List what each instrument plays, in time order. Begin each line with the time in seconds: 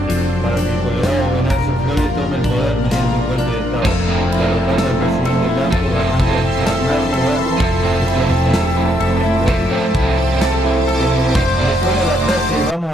Already playing: clean electric guitar D4 F#4 C5, ambient pad D4
0.09 fingered electric bass F1, clean electric guitar F3, ambient pad F3 A#3 G4 A#4, closed hi-hat
0.57 clean electric guitar D4, closed hi-hat
1.03 fingered electric bass F1, clean electric guitar F4, snare, closed hi-hat
1.50 clean electric guitar A#4, kick, closed hi-hat
1.97 ambient pad F4, clean electric guitar F4, kick, closed hi-hat
2.44 fingered electric bass A1, clean electric guitar D4, kick, closed hi-hat
2.91 clean electric guitar F4, snare, closed hi-hat
3.38 clean electric guitar D4, closed hi-hat
3.82 fingered electric bass F1, overdriven electric guitar F3 A3, clean electric guitar F3, ambient pad A4 E5 A5 C6, synth texture C5, kick, crash
3.86 overdriven electric guitar C4 E4, clean electric guitar A4
3.90 overdriven electric guitar A4
4.09 clean electric guitar C4
4.32 clean electric guitar E4, ride
4.56 clean electric guitar C4
4.78 clean electric guitar A4, snare, ride, tambourine
5.02 clean electric guitar E4
5.25 clean electric guitar A4, ride
5.49 clean electric guitar E4
5.70 fingered electric bass F1, clean electric guitar F3 A4, overdriven electric guitar A3 C4 E4, kick, ride
5.76 overdriven electric guitar A4
5.96 clean electric guitar C4
6.18 clean electric guitar E4, overdriven electric guitar E4 A4, kick, ride
6.23 overdriven electric guitar C4
6.43 clean electric guitar C4
6.66 clean electric guitar A4, snare, ride, tambourine
6.90 clean electric guitar E4
7.13 clean electric guitar A4, ride
7.36 clean electric guitar E4
7.57 fingered electric bass F1, overdriven electric guitar F3 A3, clean electric guitar F3 A4, ambient pad C5 D6, kick, ride
7.62 overdriven electric guitar C4 E4 A4
7.84 clean electric guitar C4
8.07 clean electric guitar E4, ride
8.30 fingered electric bass E1, clean electric guitar C4
8.53 clean electric guitar A4, snare, ride, tambourine
8.77 clean electric guitar E4
9.00 fingered electric bass F1, clean electric guitar A4, ride
9.24 clean electric guitar E4
9.46 clean electric guitar F3 A4, overdriven electric guitar A3 C4 E4, kick, ride
9.51 overdriven electric guitar A4
9.71 clean electric guitar C4
9.93 fingered electric bass C2, clean electric guitar E4, overdriven electric guitar E4 A4, kick, ride
9.98 overdriven electric guitar C4
10.18 clean electric guitar C4
10.41 clean electric guitar A4, snare, ride, tambourine
10.64 clean electric guitar E4
10.88 clean electric guitar A4, ride
11.11 clean electric guitar E4
11.35 fingered electric bass F1, overdriven electric guitar A3 D4, clean electric guitar C5, synth texture C5, ambient pad F#5 A5, kick, ride
11.39 overdriven electric guitar F#4 C5
11.58 clean electric guitar D4
11.81 clean electric guitar F#4, ride
12.05 clean electric guitar D4
12.28 clean electric guitar C5, snare, ride, tambourine
12.52 clean electric guitar F#4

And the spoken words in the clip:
para que el colorado Venancio Flores tome el poder mediante un golpe de Estado, derrocando al presidente blanco Bernardo, Bernardo Berro, que fue elegido democráticamente. Eh, ¿Le suena la frase vamos